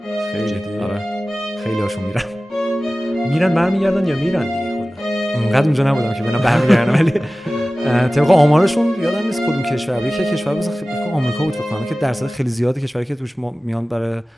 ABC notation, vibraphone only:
X:1
M:4/4
L:1/16
Q:"Swing 16ths" 1/4=97
K:Abmix
V:1 name="Vibraphone"
[A,Ace]2 [A,Ace]12- [A,Ace] z | [B,FAd]2 [B,FAd]8 z [B,FAd]4 z | [A,Ace]2 [A,Ace]12- [A,Ace] z | [B,FAd]2 [B,FAd]8 z [B,FAd]4 z |
[A,Ace]2 [A,Ace]12- [A,Ace] z |]